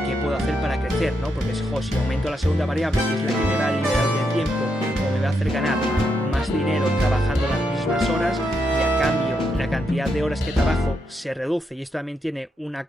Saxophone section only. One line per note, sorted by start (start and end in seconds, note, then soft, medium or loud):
0.90 1.69 E3 loud
0.90 1.69 A#3 medium
0.90 1.69 D4 medium
0.90 1.69 A4 loud
2.93 3.72 F3 loud
2.93 3.72 A3 loud
2.93 3.72 E4 loud
2.93 3.73 G4 loud
4.80 4.91 D#3 loud
4.80 4.92 A3 medium
4.80 4.91 C4 loud
4.80 4.91 G4 loud
5.81 6.45 D3 medium
5.81 6.45 D#3 loud
5.81 6.45 C4 loud
5.81 6.45 F#4 loud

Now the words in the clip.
qué puedo hacer para crecer? ¿no? Porque si aumento la segunda variable, que es la que me va a liberar de tiempo o me va a hacer ganar más dinero trabajando las mismas horas y a cambio la cantidad de horas que trabajo se reduce y esto también tiene una